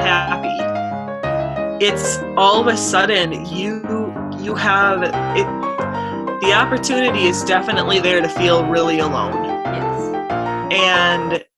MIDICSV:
0, 0, Header, 1, 2, 480
1, 0, Start_track
1, 0, Tempo, 646552
1, 917, Time_signature, 2, 2, 24, 8
1, 8432, End_track
2, 0, Start_track
2, 0, Title_t, "Grand piano"
2, 0, Program_c, 0, 0
2, 0, Note_on_c, 0, 37, 90
2, 0, Note_on_c, 0, 53, 58
2, 0, Note_on_c, 0, 68, 78
2, 0, Note_on_c, 0, 73, 81
2, 0, Note_on_c, 0, 77, 101
2, 79, Note_off_c, 0, 68, 0
2, 79, Note_off_c, 0, 73, 0
2, 82, Note_off_c, 0, 77, 0
2, 82, Note_on_c, 0, 79, 82
2, 107, Note_off_c, 0, 53, 0
2, 167, Note_off_c, 0, 37, 0
2, 202, Note_off_c, 0, 79, 0
2, 202, Note_on_c, 0, 49, 51
2, 203, Note_on_c, 0, 80, 89
2, 207, Note_on_c, 0, 56, 49
2, 210, Note_on_c, 0, 61, 51
2, 322, Note_off_c, 0, 80, 0
2, 322, Note_on_c, 0, 77, 84
2, 333, Note_off_c, 0, 49, 0
2, 336, Note_off_c, 0, 56, 0
2, 339, Note_off_c, 0, 61, 0
2, 438, Note_on_c, 0, 75, 88
2, 441, Note_off_c, 0, 77, 0
2, 442, Note_on_c, 0, 44, 71
2, 558, Note_off_c, 0, 75, 0
2, 558, Note_on_c, 0, 77, 90
2, 644, Note_off_c, 0, 44, 0
2, 676, Note_on_c, 0, 49, 48
2, 681, Note_on_c, 0, 56, 49
2, 682, Note_on_c, 0, 61, 50
2, 749, Note_off_c, 0, 77, 0
2, 799, Note_on_c, 0, 73, 67
2, 808, Note_off_c, 0, 49, 0
2, 811, Note_off_c, 0, 56, 0
2, 812, Note_off_c, 0, 61, 0
2, 915, Note_on_c, 0, 75, 101
2, 918, Note_off_c, 0, 73, 0
2, 918, Note_on_c, 0, 37, 89
2, 932, Note_on_c, 0, 52, 51
2, 1035, Note_off_c, 0, 75, 0
2, 1038, Note_on_c, 0, 76, 71
2, 1060, Note_off_c, 0, 52, 0
2, 1121, Note_off_c, 0, 37, 0
2, 1157, Note_off_c, 0, 76, 0
2, 1159, Note_on_c, 0, 75, 92
2, 1163, Note_on_c, 0, 52, 43
2, 1164, Note_on_c, 0, 56, 45
2, 1168, Note_on_c, 0, 61, 51
2, 1293, Note_off_c, 0, 52, 0
2, 1294, Note_off_c, 0, 56, 0
2, 1297, Note_off_c, 0, 61, 0
2, 1350, Note_off_c, 0, 75, 0
2, 1396, Note_on_c, 0, 73, 73
2, 1399, Note_on_c, 0, 39, 74
2, 1403, Note_on_c, 0, 67, 66
2, 1404, Note_on_c, 0, 70, 58
2, 1414, Note_on_c, 0, 55, 41
2, 1512, Note_off_c, 0, 67, 0
2, 1512, Note_off_c, 0, 70, 0
2, 1517, Note_off_c, 0, 73, 0
2, 1518, Note_on_c, 0, 72, 80
2, 1542, Note_off_c, 0, 55, 0
2, 1602, Note_off_c, 0, 39, 0
2, 1643, Note_on_c, 0, 51, 37
2, 1645, Note_on_c, 0, 55, 41
2, 1649, Note_on_c, 0, 58, 39
2, 1746, Note_off_c, 0, 72, 0
2, 1758, Note_on_c, 0, 70, 61
2, 1774, Note_off_c, 0, 51, 0
2, 1776, Note_off_c, 0, 55, 0
2, 1779, Note_off_c, 0, 58, 0
2, 1879, Note_off_c, 0, 70, 0
2, 1882, Note_on_c, 0, 68, 72
2, 1885, Note_on_c, 0, 44, 73
2, 1891, Note_on_c, 0, 60, 53
2, 1891, Note_on_c, 0, 63, 53
2, 2088, Note_off_c, 0, 44, 0
2, 2119, Note_off_c, 0, 60, 0
2, 2124, Note_on_c, 0, 51, 36
2, 2129, Note_on_c, 0, 56, 36
2, 2130, Note_on_c, 0, 60, 40
2, 2256, Note_off_c, 0, 51, 0
2, 2260, Note_off_c, 0, 56, 0
2, 2261, Note_off_c, 0, 60, 0
2, 2372, Note_on_c, 0, 39, 54
2, 2573, Note_off_c, 0, 39, 0
2, 2611, Note_on_c, 0, 51, 34
2, 2617, Note_on_c, 0, 56, 33
2, 2618, Note_on_c, 0, 60, 38
2, 2742, Note_off_c, 0, 51, 0
2, 2746, Note_off_c, 0, 56, 0
2, 2747, Note_off_c, 0, 60, 0
2, 2849, Note_on_c, 0, 44, 66
2, 2863, Note_on_c, 0, 60, 45
2, 2991, Note_off_c, 0, 60, 0
2, 3053, Note_off_c, 0, 44, 0
2, 3086, Note_on_c, 0, 43, 59
2, 3088, Note_on_c, 0, 31, 55
2, 3268, Note_off_c, 0, 43, 0
2, 3269, Note_off_c, 0, 31, 0
2, 3301, Note_off_c, 0, 68, 0
2, 3306, Note_off_c, 0, 63, 0
2, 3330, Note_on_c, 0, 32, 53
2, 3331, Note_on_c, 0, 44, 52
2, 3512, Note_off_c, 0, 32, 0
2, 3512, Note_off_c, 0, 44, 0
2, 3573, Note_on_c, 0, 34, 56
2, 3574, Note_on_c, 0, 46, 61
2, 3693, Note_on_c, 0, 80, 64
2, 3701, Note_on_c, 0, 68, 47
2, 3753, Note_off_c, 0, 34, 0
2, 3754, Note_off_c, 0, 46, 0
2, 3809, Note_off_c, 0, 68, 0
2, 3809, Note_on_c, 0, 79, 100
2, 3811, Note_on_c, 0, 36, 74
2, 3813, Note_off_c, 0, 80, 0
2, 3813, Note_on_c, 0, 48, 80
2, 3817, Note_on_c, 0, 67, 66
2, 3927, Note_off_c, 0, 67, 0
2, 3931, Note_off_c, 0, 79, 0
2, 3932, Note_on_c, 0, 82, 78
2, 3938, Note_on_c, 0, 70, 60
2, 4016, Note_off_c, 0, 36, 0
2, 4017, Note_off_c, 0, 48, 0
2, 4056, Note_on_c, 0, 52, 49
2, 4057, Note_on_c, 0, 55, 47
2, 4063, Note_on_c, 0, 60, 54
2, 4159, Note_off_c, 0, 70, 0
2, 4160, Note_off_c, 0, 82, 0
2, 4178, Note_on_c, 0, 85, 86
2, 4186, Note_on_c, 0, 73, 64
2, 4187, Note_off_c, 0, 52, 0
2, 4188, Note_off_c, 0, 55, 0
2, 4192, Note_off_c, 0, 60, 0
2, 4292, Note_off_c, 0, 73, 0
2, 4293, Note_on_c, 0, 84, 76
2, 4295, Note_off_c, 0, 85, 0
2, 4298, Note_on_c, 0, 43, 73
2, 4299, Note_on_c, 0, 31, 70
2, 4304, Note_on_c, 0, 72, 58
2, 4410, Note_off_c, 0, 72, 0
2, 4413, Note_off_c, 0, 84, 0
2, 4413, Note_on_c, 0, 82, 88
2, 4421, Note_on_c, 0, 70, 65
2, 4500, Note_off_c, 0, 31, 0
2, 4500, Note_off_c, 0, 43, 0
2, 4538, Note_on_c, 0, 52, 50
2, 4539, Note_on_c, 0, 55, 51
2, 4544, Note_on_c, 0, 60, 49
2, 4604, Note_off_c, 0, 82, 0
2, 4640, Note_off_c, 0, 70, 0
2, 4657, Note_on_c, 0, 84, 74
2, 4662, Note_on_c, 0, 72, 57
2, 4669, Note_off_c, 0, 52, 0
2, 4669, Note_off_c, 0, 55, 0
2, 4673, Note_off_c, 0, 60, 0
2, 4769, Note_off_c, 0, 72, 0
2, 4775, Note_off_c, 0, 84, 0
2, 4779, Note_on_c, 0, 48, 80
2, 4779, Note_on_c, 0, 82, 103
2, 4781, Note_on_c, 0, 36, 77
2, 4787, Note_on_c, 0, 70, 72
2, 4882, Note_off_c, 0, 82, 0
2, 4892, Note_off_c, 0, 70, 0
2, 4893, Note_on_c, 0, 82, 85
2, 4903, Note_on_c, 0, 70, 58
2, 4980, Note_off_c, 0, 48, 0
2, 4981, Note_off_c, 0, 36, 0
2, 5019, Note_on_c, 0, 52, 43
2, 5021, Note_on_c, 0, 55, 45
2, 5023, Note_on_c, 0, 60, 48
2, 5084, Note_off_c, 0, 82, 0
2, 5120, Note_off_c, 0, 70, 0
2, 5137, Note_on_c, 0, 79, 83
2, 5143, Note_on_c, 0, 67, 61
2, 5149, Note_off_c, 0, 52, 0
2, 5150, Note_off_c, 0, 55, 0
2, 5151, Note_off_c, 0, 60, 0
2, 5249, Note_off_c, 0, 67, 0
2, 5254, Note_off_c, 0, 79, 0
2, 5254, Note_on_c, 0, 31, 73
2, 5254, Note_on_c, 0, 84, 86
2, 5255, Note_on_c, 0, 43, 71
2, 5263, Note_on_c, 0, 72, 68
2, 5368, Note_on_c, 0, 82, 84
2, 5369, Note_off_c, 0, 72, 0
2, 5372, Note_off_c, 0, 84, 0
2, 5376, Note_on_c, 0, 70, 64
2, 5456, Note_off_c, 0, 31, 0
2, 5457, Note_off_c, 0, 43, 0
2, 5495, Note_on_c, 0, 52, 51
2, 5497, Note_on_c, 0, 55, 44
2, 5501, Note_on_c, 0, 60, 52
2, 5597, Note_off_c, 0, 70, 0
2, 5597, Note_off_c, 0, 82, 0
2, 5617, Note_on_c, 0, 79, 67
2, 5626, Note_off_c, 0, 52, 0
2, 5626, Note_on_c, 0, 67, 51
2, 5627, Note_off_c, 0, 55, 0
2, 5630, Note_off_c, 0, 60, 0
2, 5728, Note_on_c, 0, 81, 98
2, 5730, Note_off_c, 0, 67, 0
2, 5732, Note_on_c, 0, 29, 78
2, 5732, Note_on_c, 0, 41, 82
2, 5733, Note_off_c, 0, 79, 0
2, 5737, Note_on_c, 0, 69, 80
2, 5846, Note_off_c, 0, 69, 0
2, 5847, Note_on_c, 0, 77, 69
2, 5849, Note_off_c, 0, 81, 0
2, 5857, Note_on_c, 0, 65, 59
2, 5935, Note_off_c, 0, 29, 0
2, 5935, Note_off_c, 0, 41, 0
2, 5971, Note_on_c, 0, 53, 54
2, 5973, Note_on_c, 0, 57, 47
2, 5976, Note_on_c, 0, 63, 55
2, 6076, Note_off_c, 0, 65, 0
2, 6076, Note_off_c, 0, 77, 0
2, 6091, Note_on_c, 0, 79, 78
2, 6101, Note_on_c, 0, 67, 62
2, 6102, Note_off_c, 0, 53, 0
2, 6104, Note_off_c, 0, 57, 0
2, 6106, Note_off_c, 0, 63, 0
2, 6206, Note_on_c, 0, 77, 88
2, 6207, Note_off_c, 0, 67, 0
2, 6208, Note_on_c, 0, 36, 79
2, 6208, Note_on_c, 0, 48, 75
2, 6210, Note_off_c, 0, 79, 0
2, 6213, Note_on_c, 0, 65, 68
2, 6321, Note_on_c, 0, 78, 88
2, 6322, Note_off_c, 0, 65, 0
2, 6327, Note_off_c, 0, 77, 0
2, 6330, Note_on_c, 0, 66, 63
2, 6412, Note_off_c, 0, 36, 0
2, 6412, Note_off_c, 0, 48, 0
2, 6443, Note_on_c, 0, 53, 56
2, 6449, Note_on_c, 0, 57, 51
2, 6451, Note_on_c, 0, 63, 46
2, 6516, Note_off_c, 0, 78, 0
2, 6552, Note_off_c, 0, 66, 0
2, 6563, Note_on_c, 0, 79, 80
2, 6573, Note_on_c, 0, 67, 62
2, 6576, Note_off_c, 0, 53, 0
2, 6581, Note_off_c, 0, 57, 0
2, 6582, Note_off_c, 0, 63, 0
2, 6682, Note_on_c, 0, 29, 76
2, 6684, Note_on_c, 0, 41, 89
2, 6852, Note_off_c, 0, 79, 0
2, 6889, Note_off_c, 0, 29, 0
2, 6889, Note_off_c, 0, 41, 0
2, 6905, Note_off_c, 0, 67, 0
2, 6920, Note_on_c, 0, 81, 87
2, 6924, Note_on_c, 0, 53, 50
2, 6928, Note_on_c, 0, 57, 51
2, 6930, Note_on_c, 0, 69, 65
2, 6931, Note_on_c, 0, 63, 51
2, 7040, Note_off_c, 0, 69, 0
2, 7044, Note_off_c, 0, 81, 0
2, 7044, Note_on_c, 0, 79, 83
2, 7054, Note_on_c, 0, 67, 63
2, 7057, Note_off_c, 0, 53, 0
2, 7060, Note_off_c, 0, 57, 0
2, 7062, Note_off_c, 0, 63, 0
2, 7162, Note_off_c, 0, 67, 0
2, 7162, Note_on_c, 0, 77, 86
2, 7165, Note_off_c, 0, 79, 0
2, 7166, Note_on_c, 0, 36, 72
2, 7166, Note_on_c, 0, 48, 72
2, 7174, Note_on_c, 0, 65, 68
2, 7282, Note_off_c, 0, 65, 0
2, 7284, Note_off_c, 0, 77, 0
2, 7286, Note_on_c, 0, 81, 87
2, 7294, Note_on_c, 0, 69, 68
2, 7370, Note_off_c, 0, 36, 0
2, 7370, Note_off_c, 0, 48, 0
2, 7407, Note_on_c, 0, 53, 52
2, 7410, Note_on_c, 0, 57, 52
2, 7415, Note_on_c, 0, 63, 52
2, 7478, Note_off_c, 0, 81, 0
2, 7514, Note_off_c, 0, 69, 0
2, 7524, Note_on_c, 0, 79, 71
2, 7531, Note_on_c, 0, 67, 61
2, 7539, Note_off_c, 0, 53, 0
2, 7541, Note_off_c, 0, 57, 0
2, 7545, Note_off_c, 0, 63, 0
2, 7640, Note_off_c, 0, 67, 0
2, 7643, Note_on_c, 0, 34, 78
2, 7643, Note_on_c, 0, 77, 89
2, 7644, Note_on_c, 0, 46, 97
2, 7645, Note_off_c, 0, 79, 0
2, 7652, Note_on_c, 0, 65, 68
2, 7760, Note_off_c, 0, 65, 0
2, 7764, Note_off_c, 0, 77, 0
2, 7764, Note_on_c, 0, 82, 88
2, 7772, Note_on_c, 0, 70, 62
2, 7848, Note_off_c, 0, 34, 0
2, 7848, Note_off_c, 0, 46, 0
2, 7892, Note_on_c, 0, 53, 47
2, 7893, Note_on_c, 0, 58, 50
2, 7897, Note_on_c, 0, 61, 57
2, 7992, Note_off_c, 0, 70, 0
2, 7992, Note_off_c, 0, 82, 0
2, 8006, Note_on_c, 0, 85, 101
2, 8017, Note_on_c, 0, 73, 75
2, 8021, Note_off_c, 0, 53, 0
2, 8022, Note_off_c, 0, 58, 0
2, 8025, Note_off_c, 0, 61, 0
2, 8121, Note_on_c, 0, 84, 108
2, 8122, Note_off_c, 0, 73, 0
2, 8123, Note_on_c, 0, 41, 75
2, 8125, Note_off_c, 0, 85, 0
2, 8125, Note_on_c, 0, 29, 79
2, 8128, Note_on_c, 0, 72, 79
2, 8238, Note_off_c, 0, 72, 0
2, 8241, Note_on_c, 0, 82, 96
2, 8242, Note_off_c, 0, 84, 0
2, 8253, Note_on_c, 0, 70, 72
2, 8327, Note_off_c, 0, 41, 0
2, 8328, Note_off_c, 0, 29, 0
2, 8363, Note_on_c, 0, 53, 51
2, 8366, Note_on_c, 0, 58, 49
2, 8370, Note_on_c, 0, 61, 60
2, 8432, Note_off_c, 0, 53, 0
2, 8432, Note_off_c, 0, 58, 0
2, 8432, Note_off_c, 0, 61, 0
2, 8432, Note_off_c, 0, 70, 0
2, 8432, Note_off_c, 0, 82, 0
2, 8432, End_track
0, 0, End_of_file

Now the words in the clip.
happy it's all of a sudden you you have it the opportunity is definitely there to feel really alone. Yes. And